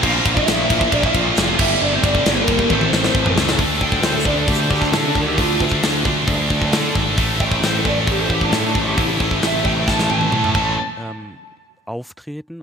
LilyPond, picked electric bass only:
\new Staff \with { instrumentName = "Picked electric bass" } { \clef bass \time 4/4 \key a \phrygian \tempo 4 = 134 bes,,8 bes,,8 bes,,8 bes,,8 bes,,8 bes,,8 f,,8 g,,8 | g,,8 g,,8 g,,8 g,,8 a,,8 a,,8 a,,8 cis,8 | d,8 d,8 d,8 d,8 d,8 d,8 d8 d,8 | d,8 d,8 d,8 d,8 d,8 d,8 d8 gis,,8 |
a,,8 a,,8 a,,8 a,,8 a,,8 a,,8 a,8 a,,8 | a,,8 a,,8 a,,8 a,,8 a,,8 a,,8 a,8 a,,8 | r1 | }